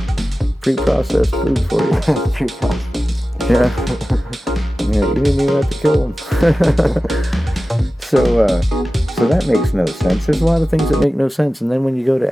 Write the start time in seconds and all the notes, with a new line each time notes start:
Already playing: G#1
0.08 kick, closed hi-hat, high woodblock
0.17 F#1, cross-stick, snare, open hi-hat, tambourine
0.32 closed hi-hat, tambourine
0.40 A#1, kick, tambourine
0.64 open hi-hat, tambourine
0.77 A#1 C#4 F4 G#4 A#4, cross-stick, closed hi-hat, tambourine
0.87 snare, tambourine
1.10 A#1, open hi-hat, tambourine
1.24 kick, closed hi-hat, tambourine
1.33 C#4 F4 G#4 A#4, tambourine
1.47 cross-stick
1.56 F2, kick, open hi-hat, tambourine
1.70 closed hi-hat, tambourine, high woodblock
1.79 C#4 F4 G#4 A#4, snare, tambourine
1.93 kick, closed hi-hat, high woodblock
2.02 open hi-hat, tambourine
2.16 C#4 F4 G#4 A#4, closed hi-hat, tambourine
2.25 kick, tambourine
2.48 open hi-hat, tambourine
2.62 A#1 C#4 F4 G#4 A#4, kick, cross-stick, closed hi-hat, tambourine
2.71 snare, tambourine
2.94 A#1, open hi-hat, tambourine
3.08 closed hi-hat, tambourine
3.17 tambourine
3.40 A#1 C#4 F4 G#4 A#4, cross-stick, open hi-hat, tambourine
3.54 C#4 F4 G#4 A#4, closed hi-hat, tambourine
3.64 snare, tambourine
3.77 C#4 F4 G#4 A#4, kick, closed hi-hat, high woodblock
3.87 cross-stick, snare, open hi-hat, tambourine
4.01 closed hi-hat, tambourine
4.10 A#1, kick, tambourine
4.33 open hi-hat, tambourine
4.47 A#1 C#4 F4 G#4 A#4, cross-stick, closed hi-hat, tambourine
4.56 snare, tambourine
4.79 A#1, open hi-hat, tambourine
4.93 kick, closed hi-hat, tambourine
5.02 C#4 F4 G#4 A#4, tambourine
5.16 cross-stick
5.25 F2, kick, open hi-hat, tambourine
5.39 closed hi-hat, tambourine, high woodblock
5.48 C#4 F4 G#4 A#4, snare, tambourine
5.62 kick, closed hi-hat, high woodblock
5.71 open hi-hat, tambourine
5.85 C#4 F4 G#4 A#4, closed hi-hat, tambourine
5.94 kick, tambourine
6.18 open hi-hat, tambourine
6.31 A#1 C#4 F4 G#4 A#4, kick, cross-stick, closed hi-hat, tambourine
6.41 snare, tambourine
6.64 A#1, open hi-hat, tambourine
6.77 closed hi-hat, tambourine
6.87 tambourine
7.10 A#1 C#4 F4 G#4 A#4, cross-stick, open hi-hat, tambourine
7.24 closed hi-hat, tambourine
7.33 D#2, snare, tambourine
7.47 kick, closed hi-hat, high woodblock
7.56 G#1, cross-stick, snare, open hi-hat, tambourine
7.70 A#2, closed hi-hat, tambourine
7.79 G#1, kick, tambourine
8.02 open hi-hat, tambourine
8.16 G#1 B3 D#4 F#4 G#4, cross-stick, closed hi-hat, tambourine
8.25 snare, tambourine
8.48 G#1, open hi-hat, tambourine
8.62 kick, closed hi-hat, tambourine
8.71 B3 D#4 F#4 G#4, tambourine
8.85 cross-stick
8.94 D#2, kick, open hi-hat, tambourine
9.08 closed hi-hat, tambourine, high woodblock
9.17 B3 D#4 F#4 G#4, snare, tambourine
9.31 kick, closed hi-hat, high woodblock
9.41 open hi-hat, tambourine
9.54 B3 D#4 F#4 G#4, closed hi-hat, tambourine
9.64 kick, tambourine
9.87 open hi-hat, tambourine
10.01 G#1 B3 D#4 F#4 G#4, kick, cross-stick, closed hi-hat, tambourine
10.10 snare, tambourine
10.33 G#1, open hi-hat, tambourine
10.47 closed hi-hat, tambourine
10.56 tambourine
10.79 G#1 B3 D#4 F#4 G#4, cross-stick, open hi-hat, tambourine
10.93 B3 D#4 F#4 G#4, closed hi-hat, tambourine